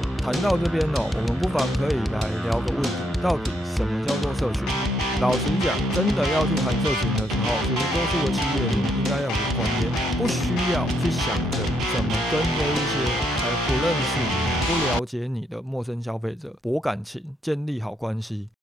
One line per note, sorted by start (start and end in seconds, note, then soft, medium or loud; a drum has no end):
0.03 0.18 C2 loud
0.03 kick medium
0.19 0.33 C2 medium
0.19 kick medium
0.33 0.49 C2 medium
0.33 snare loud
0.33 ride bell medium
0.50 0.64 C2 medium
0.50 kick medium
0.65 0.80 F2 loud
0.65 kick medium
0.81 0.96 C2 medium
0.81 kick medium
0.96 1.11 C2 medium
0.96 kick medium
0.96 ride bell medium
1.12 1.27 C2 medium
1.12 kick medium
1.28 1.42 F2 loud
1.28 kick medium
1.43 1.72 C2 medium
1.43 kick medium
1.59 snare loud
1.59 ride bell medium
1.75 1.89 C2 medium
1.75 kick medium
1.90 2.04 G2 medium
1.90 kick medium
2.06 2.20 C2 medium
2.06 kick medium
2.21 2.50 F2 medium
2.21 kick medium
2.21 ride bell medium
2.52 2.66 C2 medium
2.52 kick loud
2.68 2.82 C2 medium
2.68 kick medium
2.82 3.11 F2 medium
2.82 snare loud
2.82 ride bell medium
3.14 3.29 F2 medium
3.14 kick medium
3.30 3.44 A2 medium
3.30 kick medium
3.45 3.74 F2 medium
3.45 kick medium
3.45 ride bell medium
3.77 4.05 A2 loud
3.77 kick loud
4.06 4.21 G2 medium
4.06 snare loud
4.06 ride bell medium
4.23 4.37 C2 loud
4.23 kick loud
4.39 4.53 A2 medium
4.39 kick medium
4.54 4.68 C2 loud
4.54 kick medium
4.67 4.84 C2 medium
4.67 4.82 C3 medium
4.67 4.82 G3 loud
4.67 kick medium
4.67 ride bell medium
4.83 5.00 C2 medium
4.83 4.98 C3 medium
4.83 4.98 G3 medium
4.83 kick medium
4.99 5.15 C2 medium
4.99 5.12 C3 medium
4.99 5.13 G3 loud
4.99 kick medium
5.14 5.30 C2 medium
5.14 5.28 C3 medium
5.14 5.29 G3 medium
5.14 kick medium
5.29 5.46 C2 medium
5.29 5.43 C3 medium
5.29 5.44 G3 medium
5.29 ride bell medium
5.33 snare loud
5.44 5.62 C2 medium
5.44 5.60 C3 medium
5.44 5.60 G3 medium
5.44 kick medium
5.61 5.78 F2 loud
5.61 5.74 F3 medium
5.61 5.74 C4 loud
5.61 kick medium
5.74 5.89 C3 medium
5.74 5.90 G3 medium
5.79 5.93 C2 medium
5.79 kick medium
5.90 6.07 C3 medium
5.90 6.07 G3 medium
5.94 6.08 C2 medium
5.94 kick medium
5.94 ride bell medium
6.08 6.24 C2 medium
6.08 6.22 C3 medium
6.08 6.23 G3 medium
6.08 kick medium
6.22 6.39 F2 loud
6.22 6.38 F3 medium
6.22 6.38 C4 loud
6.22 kick medium
6.38 6.69 C2 medium
6.38 6.64 C3 medium
6.38 6.64 G3 medium
6.38 kick medium
6.57 snare loud
6.57 ride bell medium
6.69 6.86 C2 medium
6.69 6.85 C3 medium
6.69 6.84 G3 medium
6.69 kick loud
6.85 7.01 G2 medium
6.85 6.99 G3 medium
6.85 7.01 D4 loud
6.85 kick medium
7.00 7.17 C2 medium
7.00 7.15 C3 medium
7.00 7.17 G3 medium
7.00 kick medium
7.16 muted distorted electric guitar stroke medium
7.16 muted picked electric bass stroke soft
7.16 kick medium
7.16 ride bell medium
7.31 7.48 C2 medium
7.31 7.45 C3 medium
7.31 7.46 G3 medium
7.31 kick medium
7.45 7.63 D2 medium
7.45 7.61 D3 medium
7.45 7.61 A3 loud
7.45 kick medium
7.61 7.79 C2 medium
7.61 7.76 C3 medium
7.61 7.76 G3 medium
7.61 kick medium
7.76 7.91 F3 medium
7.76 7.92 C4 loud
7.76 ride bell medium
7.81 7.95 F2 medium
7.81 snare loud
7.91 8.05 C3 medium
7.91 8.06 G3 medium
7.95 8.09 C2 medium
7.95 kick loud
8.07 8.21 C3 medium
8.07 8.21 G3 medium
8.11 8.25 C2 loud
8.11 kick medium
8.22 8.37 C3 medium
8.22 8.38 G3 medium
8.27 8.41 C2 medium
8.27 kick medium
8.38 8.53 D3 medium
8.38 8.53 A3 loud
8.42 8.56 D2 loud
8.42 kick loud
8.42 ride bell medium
8.54 8.68 C3 medium
8.54 8.68 G3 medium
8.54 kick medium
8.58 8.72 C2 medium
8.69 8.83 C3 medium
8.69 8.83 G3 medium
8.73 8.87 C2 medium
8.73 kick medium
8.84 9.11 C3 medium
8.84 9.11 G3 medium
8.89 9.17 C2 medium
8.89 kick medium
9.05 snare loud
9.05 ride bell medium
9.30 9.45 C3 medium
9.30 9.46 G3 loud
9.35 9.49 C2 medium
9.35 kick loud
9.46 9.61 C3 medium
9.46 9.64 G3 medium
9.50 9.64 C2 medium
9.50 kick medium
9.60 9.75 E2 loud
9.60 9.76 B2 loud
9.65 9.80 E1 medium
9.65 9.79 E2 medium
9.65 9.79 B2 medium
9.65 kick medium
9.65 ride bell medium
9.77 9.93 E2 medium
9.77 9.94 B2 medium
9.82 9.96 E1 medium
9.82 kick medium
9.93 10.09 F2 loud
9.93 10.09 C3 loud
9.93 kick medium
9.97 10.11 F1 medium
10.09 10.27 E1 medium
10.09 10.24 E2 medium
10.09 10.24 B2 medium
10.09 kick medium
10.25 10.42 E1 medium
10.25 10.39 E2 medium
10.25 10.39 B2 medium
10.25 ride bell medium
10.29 10.44 E2 medium
10.29 snare loud
10.40 10.58 E1 medium
10.40 10.57 E2 medium
10.40 10.56 B2 medium
10.40 kick medium
10.45 10.60 E2 medium
10.45 10.58 B2 medium
10.56 10.73 A#1 medium
10.56 10.72 A#2 medium
10.56 10.72 F3 medium
10.56 kick medium
10.73 10.89 E1 medium
10.73 10.86 E2 medium
10.73 10.86 B2 medium
10.73 kick medium
10.87 11.04 E1 medium
10.87 11.02 E2 medium
10.87 11.03 B2 medium
10.87 kick medium
10.87 ride bell medium
11.03 11.20 E1 medium
11.03 11.19 E2 medium
11.03 11.19 B2 medium
11.03 kick medium
11.20 11.35 A1 loud
11.20 11.34 A2 medium
11.20 11.35 E3 medium
11.20 kick medium
11.35 11.65 E1 medium
11.35 11.60 E2 medium
11.35 11.60 B2 medium
11.35 kick medium
11.52 snare loud
11.52 ride bell medium
11.67 11.81 E1 medium
11.67 11.82 E2 medium
11.67 11.81 B2 medium
11.67 kick medium
11.82 11.97 B1 medium
11.82 11.97 B2 medium
11.82 11.98 F#3 loud
11.82 kick medium
11.98 12.13 E1 medium
11.98 12.14 E2 medium
11.98 12.13 B2 medium
11.98 kick medium
12.11 12.43 A#1 medium
12.11 12.43 A#2 medium
12.11 12.44 F3 loud
12.11 12.42 A#3 loud
12.11 kick medium
12.11 ride bell medium
12.15 12.44 A#3 loud
12.44 12.59 E1 medium
12.44 12.58 E2 loud
12.44 12.59 B2 loud
12.44 kick loud
12.58 12.75 F1 medium
12.58 12.74 F2 medium
12.58 12.74 C3 loud
12.58 kick medium
12.74 13.04 A1 medium
12.74 13.05 A2 medium
12.74 13.05 E3 loud
12.74 13.06 A3 loud
12.74 snare loud
12.74 ride bell medium
13.06 13.21 A#1 medium
13.06 13.19 A#2 medium
13.06 13.20 F3 medium
13.06 kick medium
13.19 13.37 D2 medium
13.19 13.35 D3 medium
13.19 13.35 A3 loud
13.19 kick medium
13.36 13.66 A#1 medium
13.36 13.66 A#2 medium
13.36 13.67 F3 loud
13.36 13.67 A#3 loud
13.36 kick medium
13.36 ride bell medium
13.66 13.97 D2 loud
13.66 13.97 D3 medium
13.66 13.98 A3 loud
13.66 13.98 D4 medium
13.66 kick loud
13.99 14.14 C2 medium
13.99 14.13 C3 medium
13.99 14.14 G3 medium
13.99 snare medium
14.15 14.29 E1 medium
14.15 14.29 E2 medium
14.15 14.29 B2 loud
14.15 high tom medium
14.29 14.45 D2 medium
14.29 14.44 D3 loud
14.29 14.45 A3 medium
14.29 mid tom loud
14.45 14.60 E1 loud
14.45 14.60 E2 medium
14.45 14.60 B2 loud
14.45 floor tom medium
14.60 14.82 E1 medium
14.60 14.90 E2 medium
14.60 14.90 B2 medium
14.60 14.69 E3 medium
14.60 14.69 G3 loud
14.60 kick loud
14.60 crash loud
14.60 crash medium
14.65 14.99 E3 loud
14.69 14.76 E3 medium
14.69 14.78 G3 medium
14.77 14.85 E3 medium
14.77 14.86 G3 medium
14.86 14.92 E3 medium
14.86 14.94 G3 medium
14.92 14.99 E2 medium
14.92 14.99 B2 medium
14.92 14.99 E3 medium
14.92 14.99 G3 medium
14.92 kick medium
14.92 crash medium